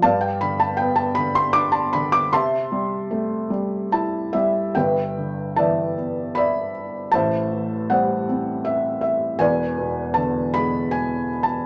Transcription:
<<
  \new Staff \with { instrumentName = "Felt piano" } { \time 3/4 \key c \major \tempo 4 = 78 << { a''16 g''16 b''16 a''16 g''16 a''16 b''16 c'''16 d'''16 a''16 b''16 d'''16 | c'''2 a''8 e''8 | \key g \major g''4 a''4 b''4 | a''4 fis''4 e''8 e''8 |
gis''4 a''8 b''8 \tuplet 3/2 { gis''4 a''8 } | } \\ { <d'' f''>4. r4. | <e'' a''>2 r4 | <b' e''>4 <d'' e''>4 <d'' e''>4 | <c'' e''>4 c''4. r8 |
<b' d''>4. r4. | } >> }
  \new Staff \with { instrumentName = "Felt piano" } { \clef bass \time 3/4 \key c \major g,8 d8 b8 d8 d'8 d8 | c8 g8 a8 g8 e'8 g8 | \key g \major <g,, g,>8 d8 e8 b4. | <a,, a,>8 e8 g8 c'4. |
<e,, e,>8 b,8 d8 gis4. | }
>>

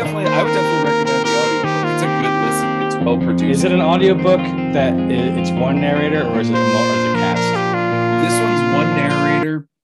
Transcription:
<<
  \new Staff \with { instrumentName = "Trumpet" } { \time 4/4 \key ees \major \tempo 4 = 153 r8 c''8 bes'4 bes'8 bes'8 bes'4 | g'8 f'8 g'8 g'2 r8 | r1 | r1 |
r8 c''4. bes'8 bes'8 g'8 f'8~ | f'2. f'4 | }
  \new Staff \with { instrumentName = "Clean electric guitar" } { \time 4/4 \key ees \major ees8 bes8 c'8 g'8 bes8 c'8 g'8 c'8 | ees8 bes8 c'8 g'8 bes8 c'8 g'8 f,8 | f,8 aes8 c'8 f'8 ees8 c'8 f'8 c'8 | f,8 aes8 c'8 f'8 ees8 c'8 f'8 c'8 |
bes,8 bes8 c'16 d'16 f'8 f8 d'8 f'8 d'8 | bes,8 bes8 d'8 f'8 f8 d'8 f'8 d'8 | }
>>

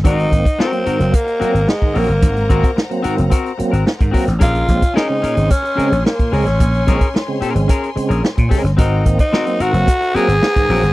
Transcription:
<<
  \new Staff \with { instrumentName = "String section" } { \time 4/4 \key aes \mixolydian \tempo 4 = 110 <c'' ges'' bes''>1~ | <c'' ges'' bes''>1 | <des'' aes'' c'''>1~ | <des'' aes'' c'''>1 |
<c'' ges'' bes''>1 | }
  \new Staff \with { instrumentName = "Clean electric guitar" } { \time 4/4 \key aes \mixolydian <c' ges' bes'>8 r8 <c' ges' bes'>16 r16 <c' ges' bes'>16 r8. <c' ges' bes'>16 r8. <c' ges' bes'>16 r16 | r8 <c' ges' bes'>16 r8. <c' ges' bes'>16 r16 <c' ges' bes'>16 r8 <c' ges' bes'>16 r8 <c' ges' bes'>16 r16 | <des' aes' bes'>8 r8 <des' aes' bes'>16 r16 <des' aes' bes'>16 r8. <des' aes' bes'>16 r8. <des' aes' bes'>16 r16 | r8 <des' aes' bes'>16 r8. <des' aes' bes'>16 r16 <des' aes' bes'>16 r8 <des' aes' bes'>16 r8 <des' aes' bes'>16 r16 |
<c' ges' bes'>8 r8 <c' ges' bes'>16 r16 <c' ges' bes'>16 r8. <c' ges' bes'>16 r8. <c' ges' bes'>16 r16 | }
  \new Staff \with { instrumentName = "Tenor saxophone" } { \time 4/4 \key aes \mixolydian ees'4 c'4 bes4 aes8 bes8~ | bes4 r2. | f'4 ees'4 des'4 bes8 des'8~ | des'4 r2. |
ees'8. ees'8. ges'4 aes'4. | }
  \new Staff \with { instrumentName = "Tonewheel organ" } { \clef bass \time 4/4 \key aes \mixolydian <aes, ees>16 r16 <bes c'>16 r8 <ges bes c'>16 <aes, ees>16 <ges bes c'>16 r8 <ges bes c'>16 r16 <bes c'>16 <aes, ees>16 <ges bes c'>16 r16 | <aes, ees>16 r16 <bes c'>16 r8 <ges bes c'>16 <aes, ees>16 <ges bes c'>16 r8 <ges bes c'>16 r16 <bes c'>16 <aes, ees>16 <ges bes c'>16 r16 | bes,16 r16 <aes c'>16 r8 <des aes c'>16 bes,16 <des aes c'>16 r8 <des aes c'>16 r16 <aes c'>16 bes,16 <des aes c'>16 r16 | bes,16 r16 <aes c'>16 r8 <des aes c'>16 bes,16 <des aes c'>16 r8 <des aes c'>16 r16 <aes c'>16 bes,16 <des aes c'>16 r16 |
<aes, ees>16 r16 <bes c'>16 r8 <ges bes c'>16 <aes, ees>16 <ges bes c'>16 r8 <ges bes c'>16 r16 <bes c'>16 <aes, ees>16 <ges bes c'>16 r16 | }
  \new Staff \with { instrumentName = "Slap bass" } { \clef bass \time 4/4 \key aes \mixolydian aes,,8 aes,,16 r4 ges,,16 r8. aes,,16 r8 bes,,16 g,,16 | aes,,8 aes,,16 r4 ges,,16 r8. aes,,16 r16 aes,16 r16 a,,16 | bes,,8 bes,,16 r4 aes,,16 r8. bes,,16 r8 des,16 a,,16 | bes,,8 bes,,16 r4 aes,,16 r8. bes,,16 r16 bes,16 r16 g,,16 |
aes,,8 aes,,16 r4 ges,,16 r8. aes,,16 r8 bes,,16 g,,16 | }
  \new DrumStaff \with { instrumentName = "Drums" } \drummode { \time 4/4 <hh bd>16 hh16 <hh bd>16 <hh bd>16 sn16 hh16 hh16 hh16 <hh bd>16 hh16 hh16 hh16 sn16 bd16 hho16 hh16 | <hh bd>16 hh16 <hh bd>16 <hh bd>16 sn16 hh16 hh16 hh16 <hh bd>16 hh16 hh16 hh16 sn16 <hh bd>16 <hho bd>16 <hh sn>16 | <hh bd>16 hh16 <hh bd>16 <hh bd>16 sn8 hh16 hh16 <hh bd>16 hh16 hh16 hh16 sn16 <hh bd>16 hho16 <hh sn>16 | <hh bd>16 hh16 <hh bd>16 <hh bd>16 sn8 hh16 hh16 <hh bd>16 hh16 hh16 hh16 sn16 <hh bd>16 <hho bd>16 <hh sn>16 |
<hh bd>8 <hh bd>16 <hh bd>16 sn16 hh16 hh16 hh16 <hh bd>16 hh16 hh16 hh16 sn16 <hh bd>16 hho16 <hh sn>16 | }
>>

